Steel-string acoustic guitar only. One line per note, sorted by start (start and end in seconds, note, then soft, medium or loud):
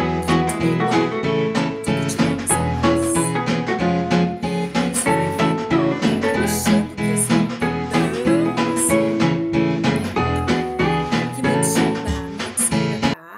0.00 0.16 E3 medium
0.00 0.17 F#3 medium
0.00 0.17 B3 medium
0.00 0.17 E4 medium
0.00 0.17 G#4 medium
0.28 0.39 E3 medium
0.28 0.39 F#3 medium
0.28 0.39 B3 medium
0.28 0.40 E4 medium
0.28 0.40 G#4 medium
0.60 0.80 E3 medium
0.60 0.80 F#3 medium
0.60 0.81 B3 medium
0.60 0.81 E4 medium
0.60 0.81 G#4 medium
0.92 1.03 E3 medium
0.92 1.03 F#3 medium
0.92 1.03 B3 medium
0.92 1.03 E4 medium
0.92 1.03 G#4 medium
1.23 1.44 C#3 medium
1.23 1.44 E3 medium
1.23 1.44 A3 medium
1.23 1.44 C#4 medium
1.23 1.44 A4 medium
1.55 1.66 C#3 medium
1.55 1.66 E3 medium
1.55 1.66 A3 medium
1.55 1.67 C#4 medium
1.55 1.67 A4 medium
1.86 2.07 C#3 medium
1.86 2.07 E3 medium
1.86 2.08 A3 medium
1.86 2.08 C#4 medium
1.86 2.08 A4 medium
2.18 2.30 C#3 medium
2.18 2.30 E3 medium
2.18 2.30 A3 medium
2.18 2.30 C#4 medium
2.18 2.30 A4 medium
2.50 2.71 E3 medium
2.50 2.71 B3 medium
2.50 2.71 C#4 soft
2.50 2.72 G#4 medium
2.83 2.94 E3 medium
2.83 2.94 B3 medium
2.83 2.94 C#4 medium
2.83 2.94 G#4 medium
3.15 3.35 E3 medium
3.15 3.35 B3 medium
3.15 3.36 C#4 medium
3.15 3.36 G#4 medium
3.46 3.58 E3 medium
3.46 3.58 B3 medium
3.46 3.58 C#4 medium
3.46 3.58 G#4 medium
3.79 3.99 F3 medium
3.79 3.99 B3 medium
3.79 4.00 C#4 medium
3.79 4.00 G#4 medium
4.10 4.22 F3 medium
4.10 4.22 B3 medium
4.10 4.22 C#4 medium
4.10 4.22 G#4 medium
4.42 4.63 F3 medium
4.42 4.63 B3 medium
4.42 4.63 C#4 medium
4.42 4.63 G#4 medium
4.75 4.85 F3 medium
4.75 4.86 B3 medium
4.75 4.86 C#4 medium
4.75 4.86 G#4 medium
5.07 5.27 C#3 medium
5.07 5.27 E3 medium
5.07 5.27 A3 medium
5.07 5.27 C#4 medium
5.07 5.27 F#4 medium
5.39 5.49 C#3 medium
5.39 5.50 E3 medium
5.39 5.50 A3 medium
5.39 5.50 C#4 medium
5.39 5.50 F#4 medium
5.70 5.90 C#3 medium
5.70 5.91 E3 medium
5.70 5.91 A3 medium
5.70 5.91 C#4 medium
5.70 5.91 F#4 medium
6.02 6.13 C#3 medium
6.02 6.13 E3 medium
6.02 6.13 A3 medium
6.02 6.13 C#4 medium
6.02 6.13 F#4 medium
6.34 6.54 E3 medium
6.34 6.54 G#3 medium
6.34 6.54 B3 medium
6.34 6.55 E4 medium
6.34 6.55 G#4 medium
6.66 6.77 E3 medium
6.66 6.77 G#3 medium
6.66 6.77 B3 medium
6.66 6.77 E4 medium
6.66 6.77 G#4 medium
6.97 7.18 E3 medium
6.97 7.18 G#3 medium
6.97 7.18 B3 medium
6.97 7.18 E4 medium
6.97 7.18 G#4 medium
7.30 7.41 E3 medium
7.30 7.41 G#3 medium
7.30 7.41 B3 medium
7.30 7.41 E4 medium
7.30 7.41 G#4 medium
7.61 7.81 E3 medium
7.61 7.82 B3 medium
7.61 7.82 C#4 medium
7.61 7.82 G#4 medium
7.93 8.04 E3 medium
7.93 8.04 B3 medium
7.93 8.05 C#4 medium
7.93 8.05 G#4 medium
8.25 8.45 E3 medium
8.25 8.45 B3 medium
8.25 8.46 C#4 medium
8.25 8.46 G#4 medium
8.57 8.68 E3 medium
8.57 8.68 B3 medium
8.57 8.68 C#4 medium
8.57 8.68 G#4 medium
8.89 9.09 C#3 medium
8.89 9.09 E3 medium
8.89 9.09 A3 medium
8.89 9.09 C#4 medium
8.89 9.10 G#4 medium
9.21 9.32 C#3 medium
9.21 9.32 E3 medium
9.21 9.32 A3 medium
9.21 9.32 C#4 medium
9.21 9.32 G#4 medium
9.53 9.73 C#3 medium
9.53 9.73 E3 medium
9.53 9.73 A3 medium
9.53 9.73 C#4 medium
9.53 9.73 G#4 medium
9.83 9.95 C#3 medium
9.83 9.95 E3 medium
9.83 9.95 A3 medium
9.83 9.95 C#4 medium
9.83 9.95 G#4 medium
10.16 10.36 E3 medium
10.16 10.36 B3 medium
10.16 10.37 D4 medium
10.16 10.37 G#4 medium
10.48 10.59 E3 medium
10.48 10.59 B3 medium
10.48 10.59 D4 medium
10.48 10.59 G#4 medium
10.79 11.00 E3 medium
10.79 11.00 B3 medium
10.79 11.00 D4 medium
10.79 11.00 G#4 medium
11.11 11.22 E3 medium
11.11 11.23 B3 medium
11.11 11.23 D4 medium
11.11 11.23 G#4 medium
11.44 11.64 C#3 medium
11.44 11.64 E3 medium
11.44 11.64 A3 medium
11.44 11.64 C#4 medium
11.44 11.65 F#4 medium
11.76 11.86 C#3 medium
11.76 11.87 E3 medium
11.76 11.87 A3 medium
11.76 11.87 C#4 medium
11.76 11.87 F#4 medium
12.71 12.91 C#3 medium
12.71 12.91 E3 medium
12.71 12.91 A3 medium
12.71 12.92 C#4 medium
12.71 12.92 G#4 medium
13.02 13.13 C#3 medium
13.02 13.13 E3 medium
13.02 13.13 A3 medium
13.02 13.14 C#4 medium
13.02 13.14 G#4 medium